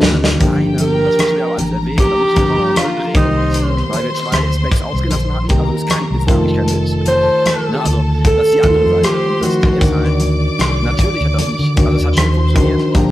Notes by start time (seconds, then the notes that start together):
Already playing: D#3 C4 D4 F#4
0.01 D2, snare, high conga
0.24 snare
0.39 G1 F3 A#3 D4 G4 G5, kick, closed hi-hat
0.78 A#4, closed hi-hat, muted conga
1.19 cross-stick, closed hi-hat, high conga
1.57 A1 A#4 A#5, closed hi-hat, low conga
1.98 G4, kick, closed hi-hat, muted conga
2.35 G1 F3 A#3 D4 G4, kick, closed hi-hat
2.57 G2
2.75 F4, cross-stick, closed hi-hat, high conga
3.13 C2 D#3 A#3 C4 D#4 G4 C5 C6, kick, closed hi-hat, high conga
3.54 closed hi-hat
3.77 cross-stick
3.93 closed hi-hat, muted conga
4.32 D2, cross-stick, closed hi-hat, high conga
4.72 kick, closed hi-hat
4.93 C2
5.10 A#1, closed hi-hat, muted conga, low conga
5.48 C2 D#3 A#3 C4 G4 A#4 A#5, kick, closed hi-hat, muted conga
5.89 cross-stick, closed hi-hat, high conga
6.10 C2
6.27 F1 D#3 A3 C4 F4 A4 A5, kick, closed hi-hat, high conga
6.68 closed hi-hat
7.06 C5, closed hi-hat, muted conga
7.46 cross-stick, closed hi-hat, high conga
7.84 D2, closed hi-hat, low conga
8.25 A4, kick, closed hi-hat, muted conga
8.63 D#2 D#3 A3 C4 F4 C5 C6, kick, closed hi-hat, muted conga
8.85 F2
9.02 G4, cross-stick, closed hi-hat, high conga
9.40 D#3 F3 A3 C4 F#4, closed hi-hat, high conga
9.63 kick, cross-stick
9.79 D2 D#3 C4 D4 F#4 D5 D6, kick, closed hi-hat
10.05 cross-stick
10.20 closed hi-hat, muted conga
10.59 C2, cross-stick, closed hi-hat, high conga
10.99 kick, closed hi-hat
11.19 D2
11.38 closed hi-hat, muted conga, low conga
11.59 D3
11.76 D2 D#3 C4 D4 F#4, kick, closed hi-hat, muted conga
11.98 D#2
12.16 D#2 C5 C6, cross-stick, closed hi-hat, high conga
12.54 D2 D#3 C4 D4 F#4, kick, closed hi-hat, high conga
12.78 cross-stick
12.94 G1 F3 A#3 D4 G4 A#4 A#5, kick, closed hi-hat